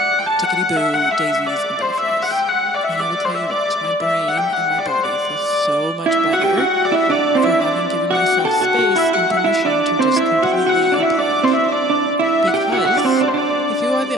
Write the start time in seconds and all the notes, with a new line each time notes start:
Already playing: F#5
0.19 G5
0.26 A5
0.44 F#5
0.76 E5
0.94 F#5
1.11 E5
1.46 D5
1.81 C5
1.98 E5
2.23 F#5
2.31 G5
2.49 F#5
2.74 D5
2.84 E5
3.00 D5
3.25 C5
3.34 E5
3.50 D5
4.02 E5
4.28 F#5
4.37 G5
4.53 F#5
4.79 D5
4.86 C5
5.03 D5
6.06 E4 E5
6.33 F#4 F#5
6.41 G4 G5
6.58 F#4 F#5
6.85 D5
6.92 E4 E5
7.10 D4 D5
7.35 C4 C5
7.43 E4 E5
7.60 D4 D5
8.11 F#4 F#5
8.38 G5
8.45 A4 A5
8.61 F#4 F#5
8.79 F#4
8.96 E4 E5
9.13 F#4 F#5
9.30 E5
9.37 F#5
9.44 E4 E5
9.65 D4 D5
9.99 C4 C5
10.16 E4 E5
10.43 F#4 F#5
10.52 G5
10.67 F#4 F#5
10.92 D4 D5
11.00 E4 E5
11.17 D4 D5
11.43 C4 C5
11.51 E4 E5
11.68 D4 D5
11.90 D4
12.19 E4 E5
12.48 F#5
12.54 G4 G5
12.72 F#4 F#5
12.77 E5
12.85 F#4 F#5
12.97 D4 D5
13.05 C4 C5
13.21 D4 D5
13.28 C5
13.34 D4 D5